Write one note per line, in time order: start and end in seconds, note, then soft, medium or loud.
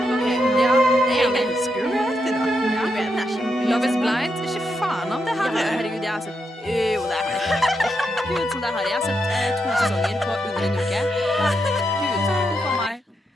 0.00 1.85 B3 medium
0.00 0.22 A4 medium
0.00 1.82 D#5 medium
0.00 0.20 A5 medium
0.21 0.40 B4 medium
0.21 0.41 B5 medium
0.39 1.14 C5 medium
0.39 1.10 C6 medium
1.11 1.87 B4 medium
1.11 1.84 B5 medium
1.85 2.63 C4 medium
1.85 3.00 A4 medium
1.85 2.57 E5 soft
1.85 3.00 A5 medium
2.62 3.39 A3 soft
2.62 3.35 F#5 soft
2.99 3.37 G4 medium
2.99 3.39 G5 soft
3.38 4.18 B3 soft
3.38 4.17 F#4 medium
3.38 4.15 D#5 soft
3.38 4.17 F#5 soft
4.17 6.41 E3 soft
4.17 5.04 F#4 medium
4.17 4.91 E5 soft
4.17 5.04 F#5 soft
5.02 6.26 E4 soft
5.02 6.25 E5 soft
5.02 5.47 G5 soft
5.45 5.87 A5 soft
5.85 6.26 G5 soft
6.25 6.65 F#5 soft
6.64 7.33 E2 soft
6.64 7.06 B4 soft
6.64 7.86 G5 medium
7.04 7.84 B4 soft
7.04 7.47 D5 soft
7.45 8.13 E2 soft
7.45 7.84 E5 soft
7.85 8.62 B4 soft
7.85 8.27 C5 soft
7.85 8.24 A5 medium
8.24 8.91 E2 soft
8.24 8.63 B4 soft
8.24 9.05 B5 medium
8.64 9.02 B4 soft
8.64 9.03 D5 soft
9.02 9.68 G2 soft
9.02 9.40 B4 soft
9.02 9.80 E5 soft
9.02 9.44 A5 medium
9.41 10.17 B4 soft
9.41 9.83 G5 medium
9.79 10.45 G2 soft
9.79 10.19 E5 medium
9.79 10.55 G5 soft
10.18 10.96 B4 soft
10.18 10.61 D5 soft
10.56 11.26 G2 soft
10.56 11.41 B4 soft
10.56 11.41 E5 medium
10.98 11.38 B4 soft
11.38 12.04 G2 medium
11.38 11.80 D5 soft
11.38 12.56 B5 medium
11.78 12.52 G4 soft
11.78 12.18 E5 soft
12.15 12.79 G2 soft
12.15 12.53 D5 soft
12.53 12.87 G4 soft
12.53 12.87 C5 soft
12.53 12.87 C6 medium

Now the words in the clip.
OK, ja, Jeg elsker jo reality, da. Ja. Reality er kjempegøy. Love is blind. Ikke faen om det her. Ja, herregud, jeg har sett Jo, det er harry. Åh, Gud, som det er harry. Jeg har sett eh, to sesonger på under en uke. Gud, så harry det For meg.